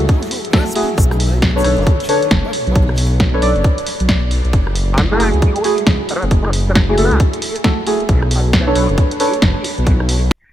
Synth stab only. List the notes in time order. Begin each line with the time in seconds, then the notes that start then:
0.53 A3 E4 F#4 A4
0.76 A3 E4 F#4 G#4
1.56 D4 A4 B4 C#5
1.64 D4 A4 B4 C#5
2.09 D4 A4 B4 C#5
3.34 D4 A4 B4 C#5
3.42 D4 A4 B4 D5
5.11 A3 E4 F#4 G#4
5.20 A3 E4 F#4 G#4
5.64 A3 E4 F#4 G#4
6.89 A3 E4 F#4 G#4
6.98 A3 E4 F#4 A4
7.64 A3 E4 F#4 A4
7.87 A3 E4 F#4 G#4
8.67 D4 A4 B4 C#5
8.76 D4 A4 B4 C#5
9.20 D4 A4 B4 C#5